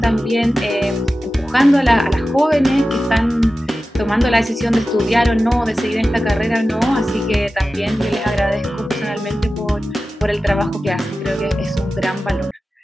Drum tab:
HH |xxxx-xoxxxxx-xxx|xxxx-xoxxxxx-xxx|xxxx-xoxxxxx-xxx|xxxx-xoxxxxx----|
CP |----x-------x---|----x-------x---|----x-------x---|----x-----------|
SD |----o-------o---|----o-------o---|----o-------o---|----o-------oooo|
BD |o-------o-o---o-|o-------o-o---o-|o-------o-o---o-|o-------o-o-----|

HH |xxxx-xoxxxxx-xxx|xxxx-xoxxxxx-xxx|
CP |----x-------x---|----x-------x---|
SD |----o-------o---|----o-------o---|
BD |o-------o-o---o-|o-------o-o---o-|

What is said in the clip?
también eh, empujando a, a las jóvenes que están tomando la decisión de estudiar o no, de seguir en esta carrera o no, así que también yo les agradezco personalmente por, por el trabajo que hacen, creo que es un gran valor.